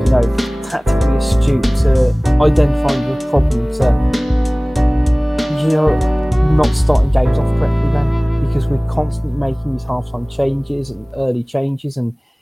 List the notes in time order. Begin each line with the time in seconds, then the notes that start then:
Already playing: A1 E3 G3 A3 C4 E4
0.06 kick, closed hi-hat
0.23 closed hi-hat
0.38 cross-stick, snare, closed hi-hat
0.70 closed hi-hat
0.86 G1 E3 G3 A3 C4 E4
1.00 E3 G3 A3 C4 E4, kick, closed hi-hat
1.31 A1, kick, closed hi-hat
1.48 closed hi-hat
1.63 G1, cross-stick, snare, closed hi-hat
1.80 kick
1.94 A1, kick, open hi-hat
2.24 B1 D3 F#3 B3 D4 F#4, kick, closed hi-hat
2.56 kick, closed hi-hat
2.88 cross-stick, snare, closed hi-hat
3.20 closed hi-hat
3.36 D2, kick
3.50 A3, closed hi-hat
3.80 B1 D3 F#3 B3 D4 F#4, kick, closed hi-hat
3.99 B3
4.14 cross-stick, snare, closed hi-hat
4.30 kick
4.45 closed hi-hat
4.75 B1 D3 F#3 B3 D4 F#4, kick, closed hi-hat
5.06 kick, closed hi-hat
5.38 cross-stick, snare, closed hi-hat
5.70 closed hi-hat
5.86 A1 D3 F#3 B3 D4 F#4
6.00 D3 F#3 B3 D4 F#4, kick, closed hi-hat
6.31 B1 F#4, kick, closed hi-hat
6.63 A1, cross-stick, snare, closed hi-hat
6.80 kick
6.94 G1, kick, closed hi-hat
7.25 A1 E3 G3 A3 C4 E4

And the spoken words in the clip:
you know, tactically astute to identifying the problem to you know not starting games off correctly then because we're constantly mm. making these halftime changes and early changes and